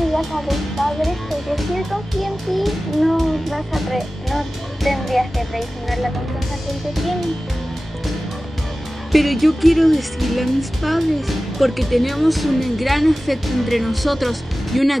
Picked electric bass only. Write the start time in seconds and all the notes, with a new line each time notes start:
Already playing: D2
0.23 D2
0.50 D2
0.77 D2
1.04 A2
1.31 D2
1.58 G#1
1.84 A1
2.12 A1
2.39 A1
2.92 A1
3.19 E2
3.46 A1
3.73 A1
4.00 G1
4.27 G1
4.54 G1
4.81 G1
5.07 G1
5.34 D2
5.61 G1
5.88 G1
6.15 B1
6.42 A1
6.70 A1
6.96 A1
7.23 A1
7.49 E2
7.78 A1
8.04 A1
8.31 D2
8.58 D2
8.84 D2
9.12 D2
9.39 D2
9.66 A2
9.93 D2
10.19 D2
10.47 A1
10.73 A1
11.00 A1
11.28 A1
11.55 A1
11.81 E2
12.08 A1
12.35 A1
12.62 G1
12.89 G1
13.16 G1
13.43 G1
13.70 D2
13.97 E1
14.24 E1
14.51 E1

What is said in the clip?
digas a tus padres porque si él confía en ti no vas a no tendrías que traicionar la confianza que él te tiene. Pero yo quiero decirle a mis padres porque tenemos un gran afecto entre nosotros y una